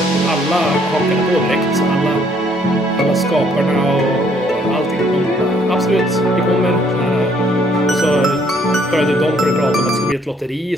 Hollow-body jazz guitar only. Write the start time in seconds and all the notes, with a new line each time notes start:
0.00 B4
0.74 A4
0.99 F#4
1.49 E4
2.99 C#5
3.24 B4
3.99 A4
4.49 A4
4.99 F#4
5.24 F#4
5.99 A4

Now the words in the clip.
alla hakade på direkt. Alla, alla skaparna och, och allting, de bara absolut, vi kommer. Så här, och så började de till och med prata om att det skulle bli ett lotteri.